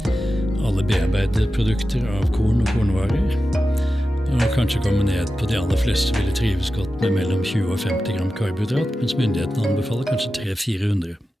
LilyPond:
<<
  \new Staff \with { instrumentName = "Marimba" } { \time 4/4 \key des \mixolydian \tempo 4 = 69 c''4 bes'8 aes'2 r8 | ees''4 des''8 ces''4 des''16 bes'8. r8 | bes'4 des''4 ces''4 des''8 ees''8 | }
  \new Staff \with { instrumentName = "Felt piano" } { \time 4/4 \key des \mixolydian <aes, ges c' f' bes'>4. r4 <aes, ges c' f' ges' aes'>4 <des ces' ees' f' bes'>8~ | <des ces' ees' f' bes'>4 r4. <des ces' ees' f' bes'>4 r8 | <aes, ges ces' bes'>4. r8 <des aes f' ces''>8 <des aes f' g' aes'>4 r8 | }
  \new Staff \with { instrumentName = "Analog synth pad" } { \time 4/4 \key des \mixolydian << { ges2.~ ges8 bes'8~ | bes'4. aes'2~ aes'8 | ces'2 f'2 | } \\ { <aes c'>2.~ <aes c'>8 <des ces' ees' f'>8~ | <des ces' ees' f'>1 | <aes ges' bes'>2 <des ces'>2 | } >> }
  \new Staff \with { instrumentName = "808-style bass" } { \clef bass \time 4/4 \key des \mixolydian aes,,4 aes,,8 aes,,4 c,4 des,8 | des,2~ des,8 ces,4. | r1 | }
  \new DrumStaff \with { instrumentName = "Drums" } \drummode { \time 4/4 <hh bd>4 <hc hh>8 <hh bd>8 hh8 bd8 <hc hh>8 bd8 | hh4 <hc hh>8 hh8 hh8 bd8 <hc hh>4 | r4 r4 r4 r4 | }
>>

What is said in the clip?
alle bearbeidede produkter av korn og kornvarer. Og kanskje komme ned på de aller fleste ville trives godt med mellom 20 og 50 gram karbohydrat, mens myndighetene anbefaler kanskje 300-400.